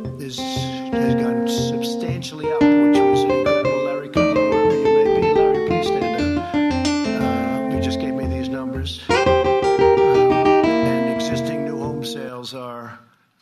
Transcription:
0.05 C3
0.38 C4
0.56 C3
0.93 A#3
1.08 C3
1.58 C3
2.08 C3
2.44 A#4
2.60 C3 D4
2.95 G4
3.13 C3
3.30 C5
3.46 D5
3.63 C3 C5
4.16 F3 A3 D#4 D5
4.36 C5
4.52 A4
4.65 F3
4.70 C5
4.85 A4
5.05 G4
5.16 F3
5.22 A4
5.36 G4
5.54 F#4
5.68 F3 F4
5.86 G4
6.01 F4
6.18 F2 D4
6.37 F4
6.54 D4
6.70 F2 C4
6.85 D4
7.04 A3 C4
7.21 F2 C4
7.75 F2
8.23 E2
8.75 E2
9.09 G4 C5
9.26 E2 G4 C5
9.44 G4 C5
9.62 G4 A#4
9.78 E2 G4 A#4
9.97 G4 A#4
10.14 D#4 G4
10.30 C3 D#4 G4
10.45 D#4 G4
10.64 A#3 E4
10.82 C3
11.16 A#3
11.32 C3
11.84 C3

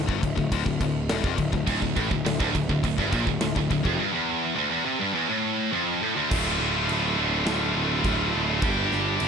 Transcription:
0.07 G1 G2, kick
0.21 D1 D2, kick, crash
0.36 D1 D2, kick
0.52 D1 D2, kick, crash
0.65 D1 D2, kick
0.81 D1 D2, kick, crash
1.09 E1 E2, snare, crash
1.23 F1 F2, kick
1.37 D1 D2, kick, crash
1.52 D1 D2, kick
1.66 D1 D2, kick, crash
1.82 D1 D2, kick
1.96 A1 A2, kick, crash
2.11 D1 D2, kick
2.25 D1 D2, snare, crash
2.39 D1 D2, kick
2.55 D1 D2, kick, crash
2.69 D1 D2, kick
2.83 D1 D2, kick, crash
2.98 G1 G2, kick
3.11 A#1 A#2, kick, crash
3.27 D1 D2, kick
3.41 D1 D2, snare, crash
3.55 D1 D2, kick
3.70 D1 D2, kick, crash
3.83 F1 F2, kick
3.99 G2
4.12 E2
4.55 D2
4.70 E2
4.85 C3
5.00 G2
5.13 E2
5.29 A2
5.72 F2
6.03 A2
6.16 D2
6.29 D1 D2 A2 A3 F4, kick, crash
6.34 D3 A3
6.38 F4
6.44 A3 F4
6.53 A3 F4
6.60 D1 A3 F4
6.68 A3 F4
6.75 A3 F4
6.84 A3 F4
6.89 D1 A3 F4, crash
6.98 A3 F4
7.06 A3 F4
7.14 D3 A3 F4
7.19 D1 D2 A2 A3
7.23 F4
7.30 A3 F4
7.38 A3 F4
7.45 D1 A3 F4, snare, crash
7.54 A3 F4
7.61 A3 F4
7.69 A3 F4
7.75 D1 A3 F4
7.84 A3 F4
7.92 A3 F4
8.00 A3 F4
8.04 D1, kick, crash
8.08 A3 F4
8.15 A3 F4
8.23 A3 F4
8.30 A3 F4
8.35 D1
8.39 A3 F4
8.46 A3 F4
8.55 A3 F4
8.61 G1 G2 D3 G3 D4 G4, kick, crash
8.70 D4 G4
8.77 D4 G4
8.85 D4 G4
8.92 G1 D4 G4, snare
9.00 D4 G4
9.09 D4 G4
9.16 D4 G4, crash
9.22 G1

